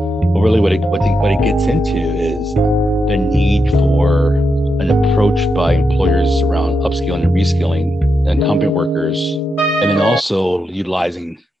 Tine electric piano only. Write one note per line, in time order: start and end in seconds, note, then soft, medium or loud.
0.00 0.18 D#3 medium
0.00 1.34 D#4 medium
0.00 1.35 G#4 medium
0.00 0.58 C#5 medium
0.00 0.59 F5 medium
0.82 1.00 C5 soft
0.82 1.00 F5 soft
1.00 1.19 F5 soft
1.00 1.19 A#5 soft
1.20 1.57 D#5 soft
1.20 1.57 G#5 medium
1.39 2.53 G#2 medium
1.39 2.56 C4 medium
1.39 2.55 G#4 medium
1.39 2.57 A#4 medium
1.39 2.58 G5 medium
2.56 3.69 G#2 medium
2.56 3.73 D#4 medium
2.56 3.72 G#4 medium
2.56 3.74 C5 medium
2.56 2.64 F5 medium
2.64 3.77 F#5 medium
3.73 4.86 C#3 medium
3.73 4.90 C#4 medium
3.73 4.88 G#4 medium
3.73 4.89 A#4 medium
3.73 4.91 E5 medium
4.89 6.03 G#2 medium
4.89 6.06 C4 medium
4.89 6.04 G#4 medium
4.89 6.06 A#4 medium
4.89 6.07 F#5 medium
6.04 7.19 C#3 medium
6.04 8.34 C#4 medium
6.04 8.35 G#4 medium
6.04 8.36 A#4 medium
6.04 8.36 F5 medium
8.37 9.52 D#3 medium
8.37 10.21 C#4 medium
8.37 10.21 G#4 medium
8.37 9.92 A#4 medium
8.42 9.93 D#5 medium
9.95 10.14 A#4 soft
9.95 10.14 D#5 medium
10.14 10.21 C5 soft
10.14 10.21 F5 medium
10.14 10.21 G#5 medium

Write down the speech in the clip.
But really what it, what, it, what it gets into is the need for an approach by employers around upskilling and reskilling incumbent workers, and then also utilizing